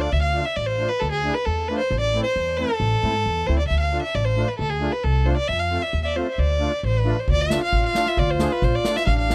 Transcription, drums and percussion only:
7.28 kick
7.50 snare
7.72 kick
7.95 snare
8.06 snare
8.17 kick
8.39 snare
8.62 kick, snare
8.85 snare
8.96 snare
9.07 kick
9.30 snare

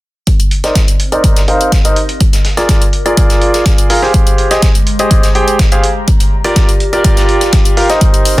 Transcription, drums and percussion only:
0.27 kick, closed hi-hat
0.40 closed hi-hat
0.51 closed hi-hat
0.64 snare, closed hi-hat
0.75 kick, snare, closed hi-hat
0.88 closed hi-hat
1.00 closed hi-hat
1.12 closed hi-hat
1.24 kick, closed hi-hat
1.36 snare, closed hi-hat
1.48 closed hi-hat
1.61 closed hi-hat
1.72 kick, snare, closed hi-hat
1.85 closed hi-hat
1.96 closed hi-hat
2.09 closed hi-hat
2.20 kick, closed hi-hat
2.33 snare, closed hi-hat
2.45 snare, closed hi-hat
2.57 snare, closed hi-hat
2.69 kick, snare, closed hi-hat
2.81 closed hi-hat
2.93 closed hi-hat
3.06 closed hi-hat
3.17 kick, closed hi-hat
3.30 snare, closed hi-hat
3.42 closed hi-hat
3.54 snare, closed hi-hat
3.66 kick, snare, closed hi-hat
3.78 closed hi-hat
3.90 open hi-hat
4.03 snare
4.14 kick, closed hi-hat
4.27 closed hi-hat
4.38 closed hi-hat
4.51 snare, closed hi-hat
4.62 kick, snare, closed hi-hat
4.75 closed hi-hat
4.87 closed hi-hat
4.99 closed hi-hat
5.11 kick, closed hi-hat
5.23 snare, closed hi-hat
5.35 closed hi-hat
5.48 closed hi-hat
5.59 kick, snare, closed hi-hat
5.72 closed hi-hat
5.84 closed hi-hat
6.08 kick, closed hi-hat
6.20 closed hi-hat
6.44 closed hi-hat
6.56 kick, snare, closed hi-hat
6.69 closed hi-hat
6.80 closed hi-hat
6.93 closed hi-hat
7.04 kick, closed hi-hat
7.17 snare, closed hi-hat
7.29 closed hi-hat
7.41 snare, closed hi-hat
7.53 kick, snare, closed hi-hat
7.65 closed hi-hat
7.77 open hi-hat
7.90 snare, closed hi-hat
8.01 kick, closed hi-hat
8.14 closed hi-hat
8.25 closed hi-hat, open hi-hat

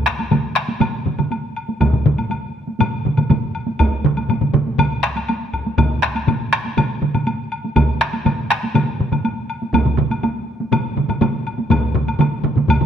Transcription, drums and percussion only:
0.06 taiko rim
0.19 taiko high, high woodblock
0.31 taiko low-mid, taiko mid, taiko high, high woodblock
0.56 taiko rim
0.68 taiko high
0.80 taiko low-mid, taiko mid, taiko high, high woodblock
1.06 taiko low-mid, taiko mid
1.19 taiko low-mid, taiko mid, taiko high, high woodblock
1.31 taiko high, high woodblock
1.56 high woodblock
1.69 taiko high
1.81 taiko, taiko low-mid, taiko mid, taiko high, high woodblock
1.93 taiko low-mid, taiko mid
2.06 taiko low-mid, taiko mid
2.18 taiko high, high woodblock
2.30 taiko high, high woodblock
2.68 taiko high
2.80 taiko low-mid, taiko mid, taiko high, high woodblock
3.05 taiko low-mid, taiko mid
3.17 taiko low-mid, taiko mid, taiko high, high woodblock
3.30 taiko low-mid, taiko mid, taiko high, high woodblock
3.55 high woodblock
3.67 taiko high
3.79 taiko, taiko high, high woodblock
4.05 taiko low-mid, taiko mid
4.17 taiko high, high woodblock
4.29 taiko low-mid, taiko mid, taiko high, high woodblock
4.41 taiko low-mid, taiko mid
4.54 taiko low-mid, taiko mid, taiko high
4.67 taiko high
4.78 taiko, taiko low-mid, taiko mid, taiko high, high woodblock
5.03 taiko rim
5.16 taiko high, high woodblock
5.29 taiko high, high woodblock
5.53 taiko, high woodblock
5.66 taiko high
5.78 taiko, taiko low-mid, taiko mid, taiko high, high woodblock
6.03 taiko rim
6.16 taiko high, high woodblock
6.27 taiko low-mid, taiko mid, taiko high, high woodblock
6.53 taiko rim
6.65 taiko high
6.77 taiko low-mid, taiko mid, taiko high, high woodblock
7.02 taiko low-mid, taiko mid
7.14 taiko low-mid, taiko mid, taiko high, high woodblock
7.27 taiko high, high woodblock
7.52 high woodblock
7.64 taiko high
7.76 taiko, taiko low-mid, taiko mid, taiko high, high woodblock
8.01 taiko rim
8.13 taiko high, high woodblock
8.25 taiko low-mid, taiko mid, taiko high, high woodblock
8.50 taiko rim
8.63 taiko high
8.75 taiko low-mid, taiko mid, taiko high, high woodblock
8.99 taiko low-mid, taiko mid
9.12 taiko low-mid, taiko mid, taiko high, high woodblock
9.25 taiko high, high woodblock
9.50 high woodblock
9.62 taiko high
9.73 taiko, taiko low-mid, taiko mid, taiko high, high woodblock
9.86 taiko low-mid, taiko mid
9.98 taiko low-mid, taiko mid
10.11 taiko high, high woodblock
10.23 taiko high, high woodblock
10.60 taiko high
10.72 taiko low-mid, taiko mid, taiko high, high woodblock
10.97 taiko low-mid, taiko mid
11.09 taiko low-mid, taiko mid, taiko high, high woodblock
11.21 taiko low-mid, taiko mid, taiko high, high woodblock
11.47 high woodblock
11.58 taiko high
11.70 taiko, taiko low-mid, taiko mid, taiko high, high woodblock
11.95 taiko low-mid, taiko mid
12.08 taiko high, high woodblock
12.19 taiko low-mid, taiko mid, taiko high, high woodblock
12.44 taiko low-mid, taiko mid, taiko high
12.56 taiko low-mid, taiko mid, taiko high
12.68 taiko, taiko low-mid, taiko mid, taiko high, high woodblock
12.81 taiko low-mid, taiko mid

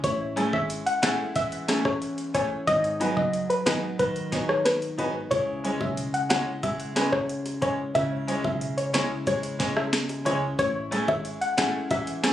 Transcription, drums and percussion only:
0.04 kick, closed hi-hat
0.37 closed hi-hat
0.53 kick
0.70 closed hi-hat
0.87 closed hi-hat
1.03 cross-stick, snare, closed hi-hat
1.36 kick, closed hi-hat
1.52 closed hi-hat
1.68 cross-stick, snare, closed hi-hat
1.85 kick, cross-stick
2.02 closed hi-hat
2.18 closed hi-hat
2.35 kick, closed hi-hat
2.68 kick, closed hi-hat
2.84 closed hi-hat
3.01 closed hi-hat
3.17 kick
3.33 closed hi-hat
3.50 closed hi-hat
3.66 cross-stick, snare, closed hi-hat
3.99 kick, closed hi-hat
4.16 closed hi-hat
4.32 kick, snare, closed hi-hat
4.49 cross-stick
4.66 cross-stick, snare, closed hi-hat
4.82 closed hi-hat
4.99 closed hi-hat
5.31 kick, closed hi-hat, high bongo
5.65 closed hi-hat
5.81 kick, high bongo
5.97 closed hi-hat
6.14 closed hi-hat
6.30 cross-stick, snare, closed hi-hat, high bongo
6.63 kick, closed hi-hat, high bongo
6.80 closed hi-hat
6.96 cross-stick, snare, closed hi-hat
7.13 kick, cross-stick
7.29 closed hi-hat
7.46 closed hi-hat, high bongo
7.62 kick, closed hi-hat, low bongo
7.95 kick, closed hi-hat, high bongo
8.28 closed hi-hat
8.44 kick, high bongo
8.61 closed hi-hat
8.78 closed hi-hat
8.94 cross-stick, snare, closed hi-hat, high bongo
9.27 kick, closed hi-hat, high bongo
9.43 closed hi-hat
9.60 kick, snare, closed hi-hat
9.77 cross-stick
9.93 cross-stick, snare, closed hi-hat
10.09 closed hi-hat, high bongo
10.26 closed hi-hat, low bongo
10.59 kick, closed hi-hat, high bongo
10.92 closed hi-hat
11.08 kick, high bongo
11.25 closed hi-hat
11.42 closed hi-hat
11.58 cross-stick, snare, closed hi-hat, high bongo
11.91 kick, closed hi-hat, high bongo
12.07 closed hi-hat
12.24 cross-stick, snare, closed hi-hat

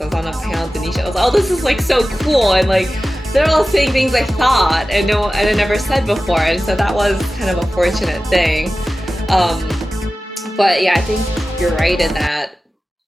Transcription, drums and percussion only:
0.02 closed hi-hat
0.12 kick, closed hi-hat
0.22 closed hi-hat
0.33 open hi-hat
0.43 closed hi-hat
0.54 kick, snare, closed hi-hat
0.64 closed hi-hat
0.74 open hi-hat
0.85 closed hi-hat
0.95 kick, closed hi-hat
1.06 closed hi-hat
1.16 open hi-hat
1.27 closed hi-hat
1.37 kick, snare, closed hi-hat
1.47 closed hi-hat
1.58 open hi-hat
1.68 closed hi-hat
1.79 kick, closed hi-hat
1.89 closed hi-hat
2.00 open hi-hat
2.10 open hi-hat
2.20 kick, snare, closed hi-hat
2.31 closed hi-hat
2.41 open hi-hat
2.52 closed hi-hat
2.62 kick, closed hi-hat
2.72 open hi-hat
2.83 open hi-hat
2.93 closed hi-hat
3.04 kick, snare, closed hi-hat
3.14 closed hi-hat
3.25 open hi-hat
3.35 closed hi-hat
3.45 kick, closed hi-hat
3.56 closed hi-hat
3.66 open hi-hat
3.77 closed hi-hat
3.87 kick, snare, closed hi-hat
3.97 closed hi-hat
4.08 open hi-hat
4.18 closed hi-hat
4.29 kick, closed hi-hat, high bongo
4.39 closed hi-hat
4.50 open hi-hat
4.60 closed hi-hat
4.70 kick, snare, closed hi-hat, high bongo
4.81 closed hi-hat
4.91 open hi-hat
5.02 closed hi-hat, high bongo
5.12 kick, closed hi-hat
5.22 closed hi-hat
5.33 open hi-hat
5.43 open hi-hat, high bongo
5.54 kick, snare, closed hi-hat
5.64 closed hi-hat
5.74 open hi-hat, high bongo
5.85 closed hi-hat
5.95 kick, closed hi-hat
6.06 open hi-hat
6.16 open hi-hat, high bongo
6.27 closed hi-hat
6.37 kick, snare, closed hi-hat
6.47 closed hi-hat, high bongo
6.58 open hi-hat
6.68 closed hi-hat
6.79 kick, closed hi-hat
6.89 closed hi-hat, high bongo
6.99 open hi-hat
7.10 closed hi-hat
7.20 kick, snare, closed hi-hat, high bongo
7.31 closed hi-hat
7.41 open hi-hat
7.52 closed hi-hat
7.62 kick, closed hi-hat, high bongo
7.72 closed hi-hat
7.83 open hi-hat
7.93 closed hi-hat, high bongo
8.04 kick, snare, closed hi-hat
8.14 closed hi-hat
8.24 open hi-hat
8.35 closed hi-hat, high bongo
8.45 kick, closed hi-hat
8.56 closed hi-hat
8.66 open hi-hat, high bongo
8.77 open hi-hat
8.87 kick, snare, closed hi-hat
8.97 closed hi-hat
9.08 open hi-hat, high bongo
9.18 closed hi-hat
9.29 kick, closed hi-hat
9.39 open hi-hat, high bongo
9.49 open hi-hat
9.60 closed hi-hat
9.70 kick, snare, closed hi-hat
9.81 closed hi-hat, high bongo
9.91 open hi-hat
10.02 closed hi-hat
10.95 kick, closed hi-hat, high bongo
11.06 closed hi-hat
11.16 open hi-hat
11.27 closed hi-hat
11.37 kick, snare, closed hi-hat, high bongo
11.47 closed hi-hat
11.58 open hi-hat
11.68 closed hi-hat, high bongo
11.79 kick, closed hi-hat
11.89 closed hi-hat
12.00 open hi-hat
12.10 open hi-hat, high bongo
12.20 kick, snare, closed hi-hat

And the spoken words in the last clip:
I was on a panel, Denisha. I was like, oh, this is like so cool. And like, they're all saying things I thought and no, and I never said before. And so that was kind of a fortunate thing. Um, but yeah, I think you're right in that,